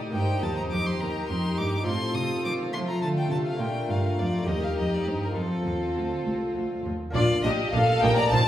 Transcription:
0.00 0.11 A2 soft
0.00 0.13 A2 medium
0.00 0.10 D#4 soft
0.00 0.14 D#4 soft
0.00 0.11 G4 soft
0.00 0.14 D5 soft
0.10 0.41 G2 medium
0.10 1.81 A#3 soft
0.10 1.82 D#4 soft
0.10 1.82 G4 soft
0.10 1.83 G4 soft
0.10 0.44 G5 medium
0.15 0.41 G2 soft
0.15 0.99 D#4 soft
0.15 0.99 C5 soft
0.43 0.69 D#2 soft
0.43 0.70 D#2 medium
0.43 0.56 A5 medium
0.57 0.63 A#5 medium
0.71 0.99 F2 medium
0.71 0.98 F2 soft
0.71 0.88 D6 medium
0.86 1.02 C6 medium
1.00 1.27 D#2 medium
1.00 1.27 D#2 soft
1.00 1.85 D#4 soft
1.00 1.88 A#4 soft
1.00 1.29 A#5 medium
1.30 1.55 F2 soft
1.30 1.56 F2 soft
1.30 1.59 C6 medium
1.58 1.85 G2 medium
1.58 1.84 G2 soft
1.58 1.86 D6 medium
1.83 2.14 A2 medium
1.83 3.55 C4 soft
1.83 2.74 C4 soft
1.83 3.55 D#4 soft
1.83 3.56 F4 soft
1.83 3.60 F4 soft
1.83 2.16 C6 medium
1.88 2.13 A2 soft
1.88 2.72 A4 soft
2.15 2.43 C3 soft
2.15 2.42 C3 soft
2.15 2.44 D#6 medium
2.45 2.72 D#3 soft
2.45 2.71 D#3 soft
2.45 2.53 D6 medium
2.73 3.01 F3 medium
2.73 3.00 F3 soft
2.73 4.48 A3 soft
2.73 3.59 A4 soft
2.73 2.79 C6 medium
2.88 3.01 A#5 medium
3.02 3.29 D3 soft
3.02 3.30 D3 soft
3.02 3.08 A5 medium
3.18 3.31 G5 medium
3.31 3.57 C3 soft
3.31 3.59 C3 medium
3.31 3.37 A5 medium
3.46 3.61 F5 medium
3.56 4.41 A#3 soft
3.56 4.42 D4 soft
3.56 4.43 F4 soft
3.56 3.92 G5 medium
3.60 3.87 A#2 medium
3.60 3.87 A#2 soft
3.60 4.47 F4 soft
3.60 4.47 A#4 soft
3.89 4.16 G2 soft
3.89 4.17 G2 medium
3.89 4.21 F5 medium
4.18 4.45 F2 soft
4.18 4.46 F2 medium
4.18 4.49 D5 medium
4.42 4.74 A#3 soft
4.42 5.32 D#4 soft
4.42 5.33 G4 soft
4.47 4.74 D#2 soft
4.47 4.75 D#2 soft
4.47 5.36 D#4 soft
4.47 5.37 G4 soft
4.47 5.36 A#4 soft
4.47 4.65 D#5 medium
4.64 4.78 F5 medium
4.76 5.03 F2 soft
4.76 5.05 F2 soft
4.76 4.96 D#5 medium
4.94 5.09 D5 soft
5.06 5.33 G2 soft
5.06 5.34 G2 soft
5.06 5.22 C5 medium
5.23 5.37 A#4 medium
5.32 5.63 A3 soft
5.32 5.64 C4 soft
5.32 7.10 F4 soft
5.36 5.64 F2 soft
5.36 5.63 F2 soft
5.36 6.95 C4 soft
5.36 6.92 F4 soft
5.36 6.25 A4 medium
5.36 6.95 A4 soft
5.66 5.93 D#2 soft
5.66 5.94 D#2 soft
5.96 6.23 D2 soft
5.96 6.24 D2 soft
6.26 6.54 C2 soft
6.55 6.82 D2 soft
6.55 6.83 D2 soft
6.86 7.12 D#2 soft
6.86 7.13 D#2 soft
7.10 7.98 A#3 soft
7.10 7.98 D4 medium
7.10 7.99 F4 soft
7.15 7.23 A#1 medium
7.15 7.23 A#2 medium
7.15 7.41 A#2 medium
7.15 7.23 D4 medium
7.15 7.42 F4 medium
7.15 7.23 D5 medium
7.15 7.42 D5 medium
7.43 7.52 A#1 medium
7.43 7.52 A#2 medium
7.43 7.71 A#2 medium
7.43 7.52 D4 medium
7.43 7.73 G4 medium
7.43 7.51 D#5 medium
7.43 7.73 D#5 medium
7.72 7.81 A#1 medium
7.72 8.00 A#2 medium
7.72 7.82 A#2 medium
7.72 7.81 D4 medium
7.72 8.02 A4 medium
7.72 8.02 F5 medium
7.72 8.03 F5 medium
7.99 8.11 A#1 medium
7.99 8.11 A#2 medium
7.99 8.47 A#3 medium
7.99 8.47 D#4 medium
7.99 8.10 D#4 medium
7.99 8.47 G4 medium
7.99 8.18 A#4 medium
7.99 8.16 G5 medium
7.99 8.17 G5 loud
8.04 8.29 A#2 medium
8.16 8.32 D5 medium
8.16 8.33 A#5 medium
8.16 8.32 A#5 loud
8.30 8.40 A#1 medium
8.30 8.40 A#2 medium
8.30 8.47 A#2 medium
8.30 8.39 D#4 medium
8.30 8.40 C5 medium
8.30 8.47 A5 medium

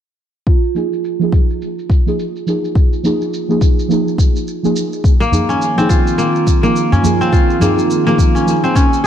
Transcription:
0.47 9.06 F4 medium
0.47 kick loud
0.47 shaker soft
0.64 shaker soft
0.75 1.16 F3 medium
0.75 1.17 A#3 medium
0.75 1.17 D#4 medium
0.75 1.18 G#4 medium
0.75 shaker medium
0.93 shaker soft
1.04 shaker soft
1.19 2.02 F3 medium
1.19 2.02 A#3 medium
1.19 2.03 D#4 medium
1.19 2.04 G#4 loud
1.19 shaker soft
1.32 kick medium
1.32 shaker medium
1.50 shaker soft
1.62 shaker soft
1.79 shaker soft
1.90 kick medium
1.90 shaker medium
2.06 2.23 F3 medium
2.06 2.23 A#3 medium
2.06 2.24 D#4 medium
2.06 2.24 G#4 medium
2.06 shaker soft
2.19 shaker soft
2.36 shaker soft
2.46 3.01 F3 medium
2.46 3.02 A#3 medium
2.46 3.02 D#4 medium
2.46 3.02 G#4 medium
2.46 shaker medium
2.65 shaker soft
2.75 kick loud
2.75 shaker soft
2.93 shaker soft
3.03 3.45 F3 medium
3.03 3.45 A#3 medium
3.03 3.46 D#4 medium
3.03 3.46 G#4 loud
3.03 shaker medium
3.22 shaker soft
3.33 shaker soft
3.49 3.87 F3 medium
3.49 3.87 A#3 medium
3.49 3.87 D#4 medium
3.49 3.87 G#4 medium
3.49 shaker soft
3.61 kick loud
3.61 shaker medium
3.79 shaker soft
3.88 4.59 F3 medium
3.88 4.60 A#3 medium
3.88 4.60 D#4 medium
3.88 shaker soft
3.92 4.61 G#4 medium
4.08 shaker soft
4.18 kick medium
4.18 shaker medium
4.36 shaker soft
4.48 shaker soft
4.63 5.02 F3 medium
4.63 5.03 A#3 medium
4.63 5.03 D#4 medium
4.63 5.03 G#4 medium
4.63 shaker soft
4.76 shaker medium
4.93 shaker soft
5.04 9.06 D#3 medium
5.04 kick loud
5.04 shaker soft
5.16 9.06 A#3 medium
5.20 6.18 A#3 medium
5.20 shaker soft
5.31 5.73 F3 medium
5.31 5.74 A#3 medium
5.31 5.74 D#4 medium
5.31 5.74 G#4 medium
5.31 udu medium
5.31 shaker medium
5.49 5.84 C#4 medium
5.49 shaker soft
5.59 9.06 F4 medium
5.59 shaker soft
5.76 6.59 F3 medium
5.76 6.59 A#3 medium
5.76 6.98 C4 medium
5.76 6.60 D#4 medium
5.76 shaker soft
5.80 6.61 G#4 medium
5.89 7.32 F4 medium
5.89 kick loud
5.89 shaker medium
6.01 9.06 G#4 medium
6.07 shaker soft
6.18 6.63 A#3 medium
6.18 shaker soft
6.36 shaker soft
6.47 kick medium
6.47 shaker medium
6.63 6.80 F3 medium
6.63 7.61 A#3 medium
6.63 6.80 A#3 medium
6.63 6.81 D#4 medium
6.63 6.81 G#4 medium
6.63 shaker soft
6.76 shaker soft
6.92 7.27 C#4 medium
6.92 udu medium
6.92 shaker soft
7.03 7.58 F3 medium
7.03 7.58 A#3 medium
7.03 7.58 D#4 medium
7.03 7.59 G#4 medium
7.03 udu medium
7.03 shaker medium
7.21 8.41 C4 medium
7.21 shaker soft
7.32 8.84 F4 medium
7.32 kick loud
7.32 shaker soft
7.50 shaker soft
7.60 8.02 F3 loud
7.60 8.02 A#3 medium
7.60 8.06 A#3 medium
7.60 8.03 D#4 medium
7.60 8.03 G#4 loud
7.60 udu medium
7.60 shaker medium
7.79 shaker soft
7.90 shaker soft
8.05 8.43 F3 medium
8.05 8.44 A#3 medium
8.05 9.06 A#3 medium
8.05 8.44 D#4 medium
8.05 8.44 G#4 medium
8.05 shaker soft
8.18 kick loud
8.18 shaker medium
8.35 8.70 C#4 medium
8.35 shaker soft
8.45 9.06 F3 medium
8.45 9.06 A#3 medium
8.45 9.06 D#4 medium
8.45 9.06 G#4 medium
8.45 shaker soft
8.64 8.81 C4 medium
8.64 shaker soft
8.75 9.06 C#4 medium
8.75 kick loud
8.75 shaker medium
8.93 shaker soft

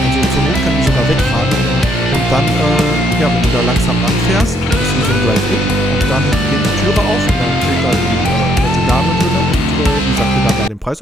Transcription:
0.00 0.19 C2 medium
0.00 1.17 C3 medium
0.00 1.18 G3 medium
0.00 1.17 C4 loud
0.00 0.21 G4 medium
0.00 0.22 G5 loud
0.22 0.50 C2 medium
0.22 0.48 G4 medium
0.22 0.49 G5 loud
0.22 snare loud
0.22 ride loud
0.46 0.55 D4 medium
0.46 0.54 D5 medium
0.54 0.82 C2 loud
0.54 0.85 E4 medium
0.54 0.85 E5 loud
0.54 snare soft
0.54 ride medium
0.87 1.15 C2 loud
0.87 1.18 D4 medium
0.87 1.17 D5 medium
0.87 kick medium
0.87 ride loud
1.18 1.46 G1 medium
1.18 1.49 C3 medium
1.18 1.50 G3 medium
1.18 1.49 C4 medium
1.18 1.80 C4 medium
1.18 1.85 C5 medium
1.18 kick medium
1.18 ride medium
1.50 1.79 B1 loud
1.50 1.81 C3 medium
1.50 1.82 G3 medium
1.50 1.82 C4 medium
1.50 snare loud
1.50 ride medium
1.81 2.10 A#1 medium
1.81 3.41 A#2 loud
1.81 3.42 F3 medium
1.81 3.42 A#3 loud
1.81 2.13 D5 medium
1.81 kick loud
1.81 ride medium
1.86 2.15 D4 medium
2.13 2.42 A#1 loud
2.13 3.41 F4 medium
2.13 3.39 F5 medium
2.13 ride medium
2.47 2.74 A#1 medium
2.47 snare soft
2.47 ride medium
2.78 3.06 A#1 medium
2.78 snare loud
2.78 ride loud
3.11 3.39 A#1 loud
3.11 ride medium
3.43 3.71 A#1 loud
3.43 3.74 A#2 medium
3.43 3.74 F3 medium
3.43 3.73 A#3 medium
3.43 kick medium
3.43 ride loud
3.75 4.03 A#1 medium
3.75 4.39 A#2 medium
3.75 4.38 F3 medium
3.75 4.38 A#3 medium
3.75 kick medium
3.75 ride medium
4.08 4.36 A#1 medium
4.08 4.38 A#2 medium
4.08 4.39 F3 medium
4.08 4.40 A#3 medium
4.08 snare medium
4.08 ride loud
4.40 4.67 F1 medium
4.40 kick loud
4.40 ride medium
4.71 5.00 G1 loud
4.71 6.30 G2 medium
4.71 6.31 D3 medium
4.71 6.32 G3 loud
4.71 5.02 B3 medium
4.71 5.02 B4 loud
4.71 kick loud
4.71 crash loud
5.03 5.32 G1 medium
5.03 5.97 B3 medium
5.03 6.00 B4 medium
5.03 snare soft
5.03 ride medium
5.36 5.64 G1 medium
5.36 snare loud
5.36 ride loud
5.69 5.96 G1 loud
5.69 ride medium
6.01 6.28 G1 loud
6.01 6.31 B3 medium
6.01 6.34 B4 medium
6.01 kick medium
6.01 ride loud
6.32 6.60 D2 loud
6.32 6.63 G2 medium
6.32 6.64 D3 medium
6.32 6.63 G3 medium
6.32 7.25 D4 medium
6.32 7.28 D5 medium
6.32 kick medium
6.32 ride medium
6.65 6.92 G1 medium
6.65 7.27 G2 medium
6.65 7.28 D3 medium
6.65 7.28 G3 medium
6.65 snare loud
6.65 ride medium
6.94 7.24 G1 medium
6.94 7.28 G2 medium
6.94 7.27 D3 medium
6.94 7.26 G3 medium
6.94 kick medium
6.94 ride medium
7.28 7.56 F1 loud
7.28 8.87 F2 medium
7.28 8.88 C3 medium
7.28 8.88 F3 loud
7.28 7.74 F4 medium
7.28 7.76 F5 loud
7.28 kick loud
7.28 ride loud
7.61 7.88 F1 medium
7.61 snare soft
7.61 ride medium
7.77 8.23 F4 medium
7.77 8.22 F5 loud
7.92 8.20 F1 medium
7.92 snare loud
7.92 ride loud
8.25 8.53 F1 loud
8.25 8.56 G4 medium
8.25 8.58 G5 loud
8.25 ride medium
8.57 8.85 F1 medium
8.57 9.51 A4 medium
8.57 9.50 A5 loud
8.57 kick medium
8.57 ride loud
8.89 9.17 F1 medium
8.89 9.19 F2 medium
8.89 9.20 C3 medium
8.89 9.20 F3 loud
8.89 kick loud
8.89 ride medium
9.20 9.48 F1 medium
9.20 9.83 F2 medium
9.20 9.84 C3 medium
9.20 9.84 F3 medium
9.20 snare loud
9.20 ride loud
9.52 9.81 D2 medium
9.52 9.85 F2 medium
9.52 9.84 C3 medium
9.52 9.83 F3 loud
9.52 kick medium
9.52 ride medium
9.85 10.13 C2 loud
9.85 10.68 C3 loud
9.85 10.68 G3 loud
9.85 10.68 C4 medium
9.85 9.95 A4 medium
9.85 9.95 A5 loud
9.85 kick loud
9.85 crash medium
10.17 10.45 C2 medium
10.17 10.47 G4 medium
10.17 10.48 G5 medium
10.17 ride medium
10.48 10.68 C2 medium
10.48 10.68 G4 medium
10.48 10.68 G5 loud
10.48 snare loud
10.48 ride loud

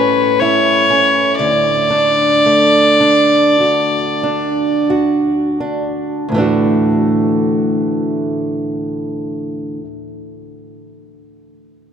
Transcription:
0.00 1.48 A2 medium
0.00 0.89 C#4 soft
0.00 0.41 B4 medium
0.39 1.93 E4 soft
0.39 1.36 C#5 medium
0.90 1.49 C#4 soft
1.37 6.27 D2 soft
1.37 4.84 D5 medium
1.90 3.00 D4 soft
2.46 6.35 A3 soft
3.00 4.23 D4 soft
3.60 4.90 F#4 soft
4.23 5.60 D4 soft
4.90 6.40 F#4 soft
5.60 6.37 D4 soft
6.29 9.79 D2 soft
6.29 9.82 A2 soft
6.34 9.84 E3 soft
6.34 9.86 A3 soft
6.34 9.88 D4 medium
6.40 9.90 F#4 soft

